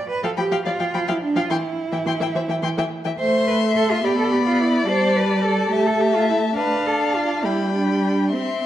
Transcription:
0.09 B4
0.23 F3 A4 F5 G5
0.37 F3 G4 G5 B5
0.52 F3 F5 G5
0.66 F3 F4 D5 F5
0.79 F3 F5 G5
0.94 F3 G5 B5
1.08 F3 E4 F5 G5
1.22 D4
1.36 F3 F4 F5 G5
1.50 E3 E4 G5 C6
1.92 E3 E5 G5
2.06 E3 G5 C6
2.20 E3 E5 G5
2.35 E3 C5 E5
2.49 E3 E5 G5
2.63 E3 G5 C6
2.78 E3 E5 G5
3.05 E3 E5 G5
3.19 A3 C5 E5 C6
3.47 B4
3.76 A4
3.91 F4
4.04 B3 G4 D5 B5
4.18 A4
4.32 G4
4.47 F4
4.60 E4
4.88 G3 C5 A5
5.16 B4
5.44 A4
5.71 A3 G4 E5
5.86 A4
6.00 G4
6.15 F4
6.29 E4
6.57 D4 B4 F5 A5
6.86 A4
7.15 F4
7.43 G3 E4 G5 B5
7.73 D4
8.03 D4
8.33 C4 E5 C6

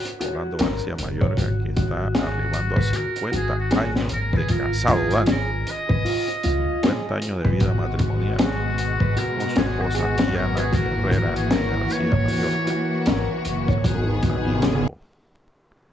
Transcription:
0.05 closed hi-hat
0.20 F#4, closed hi-hat
0.59 G#1 A#4, snare, closed hi-hat
0.98 F#1, closed hi-hat
1.21 C#5, kick
1.37 G#1 F#4, kick, closed hi-hat
1.76 F#4, kick, closed hi-hat
2.15 F#4 G#4, snare, closed hi-hat
2.53 closed hi-hat
2.76 G#1 B4, kick
2.93 F#4 A#4, closed hi-hat
3.16 closed hi-hat
3.32 G#1 F#4 G#4, closed hi-hat
3.59 F#4
3.71 F#4 G#4, snare, closed hi-hat
3.95 snare
4.09 G#1 A#4, closed hi-hat
4.33 G#4 B4, kick
4.49 F4 A#4, kick, closed hi-hat
4.88 F4 G#4, kick, closed hi-hat
5.11 G#4, closed hi-hat
5.26 G#4, snare, closed hi-hat
5.30 A#4
5.67 D#5, closed hi-hat
5.89 G#1 B4, kick
6.05 F4, open hi-hat
6.28 closed hi-hat
6.43 C#2 F4, closed hi-hat
6.83 G#4, snare, closed hi-hat
7.22 closed hi-hat
7.44 B1 B4, kick
7.60 G#1 B2 G#3 F#4, kick, closed hi-hat
7.99 F#4, kick, closed hi-hat
8.39 F#4 G#4, snare, closed hi-hat
8.78 closed hi-hat
9.00 G#1 B4, kick
9.16 F#4 A#4, closed hi-hat
9.40 closed hi-hat
9.56 G#1 F#4 G#4, snare, closed hi-hat
9.81 F#4
9.95 F#4 G#4, closed hi-hat
10.18 snare, closed hi-hat
10.34 G#1 A#4
10.56 G#4 B4, closed hi-hat
10.72 E3 A#3 F#4 A#4, kick, closed hi-hat
11.11 F#4 A#4, kick, closed hi-hat
11.36 G#4, closed hi-hat
11.50 A#4, snare, closed hi-hat
11.90 C#5, closed hi-hat
12.12 G#1 C#5, kick
12.28 F#4, open hi-hat
12.51 closed hi-hat
12.67 F#4, closed hi-hat
13.06 G#1 A#4, snare, closed hi-hat
13.45 F#1, closed hi-hat
13.68 C#5, kick
13.84 G#1 D#3 B3 F#4 G#4, kick, closed hi-hat, riser
14.23 F#4, kick, closed hi-hat
14.62 G#4, snare, closed hi-hat

